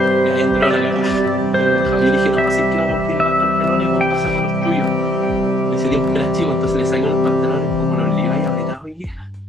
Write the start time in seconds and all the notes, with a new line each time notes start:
Already playing: C3 E3 G3 C4 G4 C5
0.62 E5
0.71 D5
1.54 C5
2.38 E5
3.20 E5
4.01 G5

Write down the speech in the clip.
me habían durado una cagada. Y yo le dije, no, si es que no compré más pantalones, weón, pasamos los tuyos. En ese tiempo era chico, entonces le saqué unos pantalones como unos Levi's apretados y.